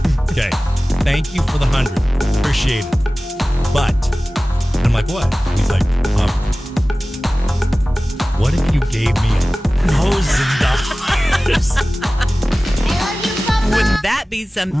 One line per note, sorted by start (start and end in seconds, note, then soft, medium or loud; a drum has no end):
0.00 0.16 F1 medium
0.00 13.96 C4 medium
0.00 13.96 F4 medium
0.00 5.79 F5 medium
0.04 kick loud
0.04 closed hi-hat medium
0.04 cabasa soft
0.18 0.40 D#1 loud
0.28 cross-stick medium
0.28 open hi-hat loud
0.28 cabasa medium
0.42 closed hi-hat medium
0.42 cabasa medium
0.52 kick loud
0.52 clap loud
0.52 closed hi-hat medium
0.52 cabasa soft
0.66 0.88 F1 loud
0.77 open hi-hat loud
0.77 cabasa medium
0.90 1.12 F1 loud
0.90 closed hi-hat medium
0.90 cabasa medium
1.00 kick loud
1.00 closed hi-hat soft
1.00 cabasa soft
1.14 cross-stick medium
1.24 open hi-hat loud
1.24 cabasa loud
1.38 1.60 F1 loud
1.38 closed hi-hat medium
1.38 cabasa medium
1.48 kick loud
1.48 clap loud
1.48 closed hi-hat medium
1.48 cabasa soft
1.62 1.84 F1 loud
1.62 clap soft
1.72 open hi-hat loud
1.72 cabasa loud
1.86 cross-stick medium
1.86 closed hi-hat medium
1.86 cabasa medium
1.96 2.19 F1 loud
1.96 kick loud
1.96 closed hi-hat medium
1.96 cabasa soft
2.21 2.67 G#1 medium
2.21 cross-stick medium
2.21 open hi-hat loud
2.21 cabasa loud
2.34 closed hi-hat medium
2.34 cabasa medium
2.44 kick loud
2.44 clap loud
2.44 closed hi-hat medium
2.44 cabasa soft
2.68 open hi-hat loud
2.68 cabasa loud
2.81 closed hi-hat medium
2.81 cabasa medium
2.93 kick loud
2.93 closed hi-hat soft
2.93 cabasa soft
3.06 cross-stick medium
3.17 open hi-hat loud
3.17 cabasa loud
3.30 closed hi-hat medium
3.30 cabasa medium
3.40 3.63 F1 loud
3.40 kick loud
3.40 clap loud
3.40 closed hi-hat medium
3.40 cabasa soft
3.65 4.00 F1 medium
3.65 open hi-hat loud
3.65 cabasa loud
3.77 cross-stick medium
3.77 closed hi-hat medium
3.77 cabasa medium
3.89 kick loud
3.89 closed hi-hat medium
3.89 cabasa soft
4.02 4.24 D#1 medium
4.12 cross-stick medium
4.12 open hi-hat loud
4.12 cabasa loud
4.26 closed hi-hat medium
4.26 cabasa medium
4.36 kick loud
4.36 clap loud
4.36 closed hi-hat medium
4.36 cabasa soft
4.50 4.72 F1 loud
4.61 open hi-hat loud
4.61 cabasa medium
4.74 4.96 F1 loud
4.74 closed hi-hat medium
4.74 cabasa medium
4.85 kick loud
4.85 closed hi-hat medium
4.85 cabasa soft
4.98 cross-stick medium
5.09 open hi-hat loud
5.09 cabasa loud
5.22 5.44 F1 loud
5.22 closed hi-hat medium
5.22 cabasa medium
5.32 kick loud
5.32 clap loud
5.32 closed hi-hat soft
5.32 cabasa soft
5.46 5.55 F2 loud
5.46 clap soft
5.57 5.68 F1 loud
5.57 open hi-hat medium
5.57 cabasa medium
5.70 5.79 F1 loud
5.70 cross-stick medium
5.70 closed hi-hat medium
5.70 cabasa medium
5.81 6.03 F1 medium
5.81 13.47 G#4 medium
5.81 kick loud
5.81 closed hi-hat medium
5.81 cabasa soft
6.05 6.51 G#1 loud
6.05 cross-stick medium
6.05 open hi-hat loud
6.05 cabasa medium
6.18 closed hi-hat medium
6.18 cabasa medium
6.28 kick loud
6.28 clap loud
6.28 closed hi-hat medium
6.28 cabasa soft
6.53 open hi-hat medium
6.53 cabasa medium
6.66 closed hi-hat medium
6.66 cabasa soft
6.76 kick loud
6.76 closed hi-hat soft
6.76 cabasa soft
6.90 cross-stick medium
7.01 open hi-hat loud
7.01 cabasa loud
7.13 closed hi-hat medium
7.13 cabasa medium
7.25 7.47 F1 loud
7.25 kick loud
7.25 clap loud
7.25 closed hi-hat medium
7.25 cabasa soft
7.49 7.84 F1 loud
7.49 open hi-hat medium
7.49 cabasa loud
7.62 cross-stick medium
7.62 closed hi-hat medium
7.62 cabasa medium
7.73 kick loud
7.73 closed hi-hat medium
7.73 cabasa soft
7.86 8.08 D#1 loud
7.96 cross-stick medium
7.96 open hi-hat loud
7.96 cabasa medium
8.10 closed hi-hat medium
8.10 cabasa soft
8.20 kick loud
8.20 clap loud
8.20 closed hi-hat medium
8.20 cabasa soft
8.34 8.56 F1 loud
8.45 open hi-hat medium
8.45 cabasa medium
8.58 8.80 F1 loud
8.58 closed hi-hat medium
8.58 cabasa soft
8.69 kick loud
8.69 closed hi-hat medium
8.69 cabasa soft
8.82 cross-stick medium
8.92 open hi-hat loud
8.92 cabasa medium
9.06 9.28 F1 loud
9.06 closed hi-hat medium
9.06 cabasa medium
9.17 kick loud
9.17 clap loud
9.17 closed hi-hat soft
9.17 cabasa soft
9.30 9.52 F1 loud
9.30 clap soft
9.41 open hi-hat medium
9.41 cabasa loud
9.54 cross-stick medium
9.54 closed hi-hat medium
9.54 cabasa soft
9.65 9.87 F1 loud
9.65 kick loud
9.65 closed hi-hat medium
9.65 cabasa soft
9.89 10.35 G#1 medium
9.89 cross-stick loud
9.89 open hi-hat loud
9.89 cabasa medium
10.02 closed hi-hat medium
10.02 cabasa medium
10.12 kick loud
10.12 clap loud
10.12 closed hi-hat medium
10.12 cabasa soft
10.37 open hi-hat medium
10.37 cabasa medium
10.50 closed hi-hat medium
10.50 cabasa soft
10.61 kick loud
10.61 closed hi-hat medium
10.61 cabasa soft
10.74 cross-stick medium
10.85 open hi-hat loud
10.85 cabasa medium
10.98 closed hi-hat medium
10.98 cabasa medium
11.09 11.31 F1 loud
11.09 kick loud
11.09 clap loud
11.09 closed hi-hat medium
11.09 cabasa soft
11.33 11.68 F1 medium
11.33 open hi-hat medium
11.33 cabasa medium
11.46 cross-stick medium
11.46 closed hi-hat medium
11.46 cabasa soft
11.57 kick loud
11.57 closed hi-hat medium
11.57 cabasa soft
11.70 11.92 D#1 loud
11.81 cross-stick medium
11.81 open hi-hat loud
11.81 cabasa medium
11.94 closed hi-hat medium
11.94 cabasa soft
12.04 kick loud
12.04 clap loud
12.04 closed hi-hat medium
12.04 cabasa soft
12.18 12.40 F1 loud
12.28 open hi-hat medium
12.28 cabasa medium
12.42 12.75 D#1 loud
12.42 closed hi-hat medium
12.42 cabasa soft
12.53 kick loud
12.53 snare medium
12.53 closed hi-hat medium
12.53 reverse cymbal medium
12.53 cabasa soft
12.66 snare medium
12.76 12.88 D#1 loud
12.76 open hi-hat loud
12.76 cabasa medium
12.89 12.99 F1 loud
12.89 snare medium
12.89 closed hi-hat medium
12.89 cabasa medium
13.01 snare medium
13.01 clap loud
13.01 closed hi-hat medium
13.01 cabasa soft
13.24 snare loud
13.24 open hi-hat medium
13.24 cabasa medium
13.38 snare medium
13.38 closed hi-hat medium
13.38 cabasa soft
13.49 13.71 F1 medium
13.49 13.96 F5 medium
13.49 kick loud
13.49 closed hi-hat medium
13.49 crash medium
13.49 cabasa soft
13.72 13.96 G#1 loud
13.72 cross-stick medium
13.72 open hi-hat loud
13.72 cabasa medium
13.86 closed hi-hat medium
13.86 cabasa medium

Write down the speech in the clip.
okay, thank you for the hundred. Appreciate it. But I'm like, what? And he's like, Papa, what if you gave me a thousand dollars? I love you, Papa. Wouldn't that be something?